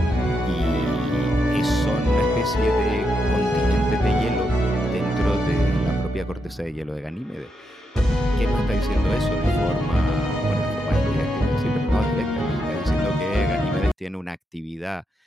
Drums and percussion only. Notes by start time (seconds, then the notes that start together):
0.12 taiko
0.24 taiko mid
0.60 taiko
1.33 taiko
1.57 taiko mid
1.69 taiko
1.81 taiko mid
1.93 taiko mid
2.06 taiko
2.18 taiko mid
2.54 taiko
3.27 taiko
3.52 taiko mid
3.64 taiko
3.77 taiko mid
3.88 taiko mid
4.00 taiko
4.13 taiko mid
4.49 taiko
5.21 taiko
5.46 taiko mid
5.59 taiko
5.71 taiko mid
5.83 taiko mid
7.96 concert bass drum, taiko, crash
8.09 taiko mid
8.21 taiko mid
8.58 taiko mid
8.82 taiko rim
8.95 taiko
9.07 taiko mid
9.20 taiko mid
9.44 taiko
9.56 taiko mid
9.68 taiko mid
9.81 taiko mid
9.93 taiko
10.05 taiko mid
10.18 taiko mid
10.55 taiko mid
10.80 taiko rim
10.91 taiko
11.04 taiko mid
11.16 taiko mid
11.28 taiko rim
11.41 taiko
11.53 taiko mid
11.64 taiko mid
11.76 taiko mid
11.88 taiko
12.00 taiko mid
12.12 taiko mid
12.49 taiko mid
12.86 taiko
12.98 taiko mid
13.10 taiko mid
13.34 taiko
13.47 taiko mid
13.59 taiko mid
13.71 taiko mid
13.83 taiko